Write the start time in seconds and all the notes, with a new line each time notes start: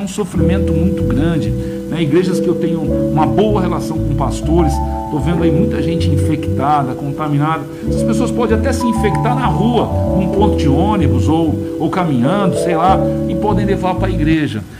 0.33 G3 D4
0.37 E1 E4 B4
1.00 G1
1.47 B1
2.22 G3 D4 E4 A#4
2.33 B4
2.83 A3 C#4
2.87 D2 E4 C#5
2.92 D4
3.50 B1
3.97 A1
4.43 C#2 E5
4.58 G5
4.73 A5
5.06 muted fingered electric bass stroke
5.21 D2
5.33 D4 G4
5.37 E2 E4 B4
5.99 F#2
6.47 G2
7.83 A3 D4
7.87 D2 E4 B4
7.97 C#5
8.50 E2
8.81 B5
8.96 D2 G5
9.12 D3 A5
9.43 D2 F#5
9.73 E5
9.90 F#2 D5
10.04 D2 A3 D4 E4 C#5
10.32 D4 G4
10.38 E2 E4 B4
11.01 F#2
11.48 G2
12.24 G4 C#5
12.41 A4 D5
12.56 B4 E5
12.72 D5 G5
12.83 A3 D4
12.88 D2 E4 C5
12.98 C#5
13.50 B1
13.97 A1